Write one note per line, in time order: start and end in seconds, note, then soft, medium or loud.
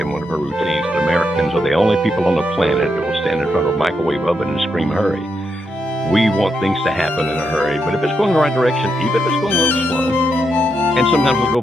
0.00 0.50 F2 soft
0.00 0.52 B5 medium
0.50 1.74 F2 soft
0.50 0.81 A4 medium
0.50 0.84 C5 medium
0.50 1.76 A5 medium
0.83 0.87 B4 medium
0.83 0.94 D5 medium
0.92 1.16 A4 medium
0.92 1.15 C5 medium
1.14 1.37 B4 medium
1.14 1.34 D5 medium
1.35 1.56 G4 medium
1.35 1.43 B4 medium
1.56 1.64 F4 soft
1.56 1.64 A4 medium
1.76 3.00 F2 soft
1.76 2.09 G4 medium
1.76 2.08 B4 medium
1.76 2.62 G5 medium
2.08 2.20 A4 medium
2.08 2.14 C5 medium
2.18 2.41 G4 medium
2.18 2.39 B4 medium
2.39 2.62 B4 medium
2.39 2.60 D5 medium
2.60 2.83 F4 medium
2.60 2.84 A4 medium
2.60 3.02 F5 soft
2.82 3.04 E4 medium
2.82 3.04 G4 medium
3.02 3.85 E2 soft
3.02 3.23 G4 medium
3.02 3.25 C5 medium
3.02 3.85 G5 medium
3.23 3.46 G4 medium
3.23 3.44 B4 medium
3.44 3.79 F4 soft
3.44 3.77 A4 medium
3.78 3.88 E4 soft
3.78 3.83 G4 medium
3.88 4.36 F2 soft
3.88 3.97 D4 soft
3.88 4.13 F4 medium
3.88 4.33 C6 soft
4.11 4.33 C4 soft
4.11 4.34 E4 medium
4.34 5.24 G2 soft
4.34 4.80 C4 soft
4.34 4.81 E4 medium
4.34 4.78 C6 soft
4.79 5.46 G3 soft
4.79 5.46 D4 soft
4.79 5.16 B5 soft
5.14 5.22 C6 soft
5.23 5.48 G2 soft
5.23 5.45 B5 soft
5.46 5.67 D6 soft
5.68 6.94 C3 medium
5.68 6.51 E4 soft
5.68 6.56 E5 medium
5.68 6.12 G5 medium
6.11 6.32 A5 medium
6.32 6.40 B5 medium
6.53 6.99 E4 soft
6.53 6.98 G5 medium
6.53 6.75 C6 medium
6.75 6.96 C6 medium
6.96 8.23 D3 soft
6.96 7.40 G4 medium
6.96 8.23 F5 medium
6.96 7.20 F6 medium
7.18 7.40 E6 medium
7.39 8.27 G4 medium
7.39 7.60 D6 medium
7.60 7.68 B5 medium
7.82 7.90 A5 medium
8.03 8.24 G5 medium
8.24 9.47 C3 medium
8.24 9.09 E4 medium
8.24 8.68 E5 medium
8.24 8.65 G5 medium
8.66 9.91 D5 medium
8.66 8.88 A5 medium
8.86 9.08 B5 medium
9.07 9.29 E4 medium
9.07 9.28 C6 loud
9.29 9.38 D4 medium
9.29 9.37 C6 loud
9.49 10.71 E2 medium
9.49 9.90 C4 medium
9.49 9.72 G6 loud
9.71 9.94 F6 loud
9.91 10.72 C4 medium
9.91 10.34 C5 medium
9.91 10.12 E6 loud
10.12 10.31 C6 loud
10.32 10.73 E5 medium
10.32 10.40 B5 medium
10.52 10.72 A5 medium
10.73 11.55 D2 medium
10.73 11.17 F4 medium
10.73 11.16 F5 medium
10.73 10.93 A5 loud
10.94 11.15 C6 loud
11.14 11.55 G4 medium
11.14 11.55 G5 medium
11.14 11.36 B5 loud
11.34 11.55 C6 medium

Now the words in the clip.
in one of her routines that Americans are the only people on the planet that will stand in front of a microwave oven and scream "hurry." We want things to happen in a hurry, but if it's going the right direction, even if it's going a little slow, and sometimes it'll